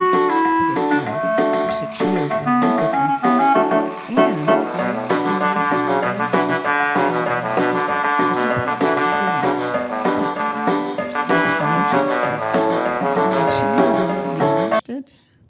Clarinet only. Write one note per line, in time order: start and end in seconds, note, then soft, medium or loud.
0.00 0.31 F#4 medium
0.29 0.76 E4 loud
0.91 0.98 D4 medium
1.07 1.96 A3 medium
2.30 2.37 A3 medium
2.46 2.79 B3 medium
2.77 2.94 A3 medium
2.92 3.07 C#4 medium
3.08 3.15 C#4 medium
3.23 3.41 B3 medium
3.39 3.54 C#4 loud
3.54 3.62 A3 medium
3.71 3.78 A3 medium
4.17 4.24 A3 medium
4.47 4.55 A3 medium
14.72 14.79 A3 medium